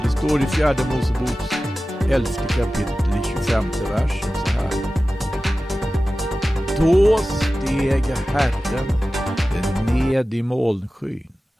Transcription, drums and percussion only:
0.04 kick loud
0.04 shaker medium
0.17 open hi-hat medium
0.17 shaker soft
0.29 open hi-hat loud
0.29 shaker medium
0.41 mid tom loud
0.41 shaker soft
0.53 kick loud
0.53 cross-stick medium
0.53 clap loud
0.53 shaker medium
0.66 shaker soft
0.78 open hi-hat loud
0.78 shaker medium
0.90 shaker soft
1.02 kick loud
1.02 mid tom loud
1.02 shaker medium
1.15 cross-stick medium
1.15 shaker soft
1.27 clap soft
1.27 open hi-hat loud
1.27 shaker medium
1.39 shaker soft
1.52 clap loud
1.52 shaker medium
1.64 mid tom loud
1.64 shaker soft
1.76 cross-stick soft
1.76 open hi-hat loud
1.76 shaker medium
1.89 shaker soft
2.01 kick loud
2.01 shaker medium
2.13 mid tom medium
2.13 shaker soft
2.25 cross-stick soft
2.25 open hi-hat loud
2.25 shaker medium
2.38 shaker soft
2.50 kick loud
2.50 clap loud
2.50 shaker medium
2.62 shaker soft
2.75 mid tom medium
2.75 open hi-hat loud
2.75 shaker medium
2.87 cross-stick soft
2.87 shaker soft
2.99 kick loud
2.99 shaker medium
3.12 shaker soft
3.24 open hi-hat loud
3.24 shaker medium
3.36 mid tom medium
3.36 shaker soft
3.48 kick loud
3.48 cross-stick medium
3.48 clap loud
3.48 shaker medium
3.61 shaker soft
3.73 open hi-hat loud
3.73 shaker medium
3.85 shaker soft
3.98 kick loud
3.98 mid tom medium
3.98 shaker medium
4.10 cross-stick medium
4.10 open hi-hat medium
4.10 shaker soft
4.22 open hi-hat loud
4.22 shaker medium
4.35 shaker soft
4.47 kick loud
4.47 clap loud
4.47 shaker medium
4.59 mid tom medium
4.59 shaker soft
4.71 cross-stick medium
4.71 open hi-hat loud
4.71 shaker medium
4.84 shaker soft
4.96 kick loud
4.96 shaker medium
5.08 shaker soft
5.21 mid tom medium
5.21 open hi-hat loud
5.21 shaker medium
5.33 cross-stick medium
5.33 shaker soft
5.45 kick loud
5.45 clap loud
5.45 shaker medium
5.57 shaker soft
5.70 open hi-hat loud
5.70 shaker medium
5.82 mid tom medium
5.82 shaker soft
5.94 kick loud
5.94 cross-stick medium
5.94 shaker medium
6.07 shaker soft
6.19 open hi-hat loud
6.19 shaker medium
6.31 shaker soft
6.43 kick loud
6.43 clap loud
6.43 mid tom loud
6.43 shaker medium
6.56 cross-stick medium
6.56 shaker soft
6.68 open hi-hat loud
6.68 shaker medium
6.80 shaker soft
6.93 kick loud
6.93 shaker medium
7.05 mid tom medium
7.05 shaker soft
7.17 cross-stick medium
7.17 open hi-hat loud
7.17 shaker medium
7.30 shaker soft
7.42 kick loud
7.42 clap loud
7.42 shaker medium
7.54 shaker soft
7.66 mid tom medium
7.66 open hi-hat loud
7.66 shaker medium
7.79 cross-stick medium
7.79 shaker soft
7.91 kick loud
7.91 shaker medium
8.03 open hi-hat medium
8.03 shaker soft
8.16 open hi-hat loud
8.16 shaker medium
8.28 mid tom medium
8.28 shaker soft
8.40 kick loud
8.40 cross-stick medium
8.40 clap loud
8.40 shaker medium
8.53 shaker soft
8.65 open hi-hat loud
8.65 shaker medium
8.77 shaker soft
8.89 kick loud
8.89 mid tom loud
8.89 shaker medium
9.02 cross-stick medium
9.02 shaker soft
9.14 clap soft
9.14 open hi-hat loud
9.14 shaker medium
9.26 shaker soft
9.39 kick loud
9.39 clap loud
9.39 shaker medium
9.51 mid tom medium
9.51 shaker soft
9.63 cross-stick medium
9.63 open hi-hat loud
9.63 shaker medium
9.76 shaker soft
9.88 kick loud
9.88 shaker medium
10.00 mid tom loud
10.00 shaker soft

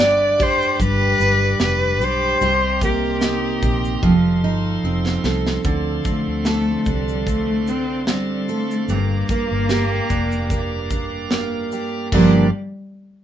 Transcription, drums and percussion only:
0.00 shaker medium
0.40 kick medium
0.40 shaker soft
0.62 shaker medium
0.80 kick medium
0.80 shaker medium
1.20 shaker medium
1.60 snare loud
1.60 shaker medium
2.01 shaker soft
2.41 shaker medium
2.81 kick loud
2.81 shaker medium
3.21 snare loud
3.21 shaker medium
3.62 kick medium
3.62 shaker soft
3.85 shaker soft
4.03 kick medium
5.06 snare medium
5.24 snare loud
5.47 snare loud
5.64 kick loud
5.64 shaker medium
6.05 kick medium
6.05 shaker medium
6.45 snare medium
6.45 shaker medium
6.86 kick medium
6.86 shaker soft
7.09 shaker soft
7.27 kick medium
7.27 shaker medium
7.67 shaker medium
8.07 snare loud
8.07 shaker medium
8.49 shaker soft
8.71 shaker medium
8.89 shaker medium
9.29 kick medium
9.29 shaker medium
9.69 snare loud
9.69 shaker medium
10.10 kick medium
10.10 shaker soft
10.32 shaker soft
10.50 kick medium
10.50 shaker medium
10.91 kick medium
10.91 shaker medium
11.31 snare loud
11.31 shaker medium
11.72 shaker soft
12.12 kick loud
12.12 crash medium

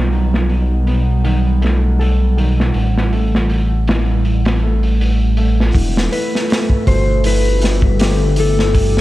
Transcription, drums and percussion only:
0.12 open hi-hat medium
0.34 snare soft
0.50 open hi-hat medium
0.87 open hi-hat medium
1.25 open hi-hat medium
1.62 snare soft
1.62 open hi-hat medium
2.01 open hi-hat medium
2.38 open hi-hat medium
2.60 snare soft
2.74 open hi-hat medium
2.98 snare soft
3.13 open hi-hat medium
3.35 snare soft
3.50 open hi-hat medium
3.87 snare loud
3.87 open hi-hat medium
4.25 open hi-hat medium
4.45 snare medium
4.45 open hi-hat medium
4.83 open hi-hat medium
5.01 open hi-hat medium
5.37 open hi-hat medium
5.60 snare soft
5.75 kick loud
5.75 open hi-hat medium
5.97 snare medium
6.12 open hi-hat medium
6.35 snare soft
6.50 snare loud
6.50 open hi-hat medium
6.70 kick medium
6.87 kick medium
6.87 open hi-hat medium
7.24 open hi-hat medium
7.62 snare soft
7.62 open hi-hat medium
7.82 kick medium
7.99 snare loud
7.99 open hi-hat medium
8.36 open hi-hat medium
8.59 snare soft
8.75 kick loud
8.75 open hi-hat medium
8.97 snare soft

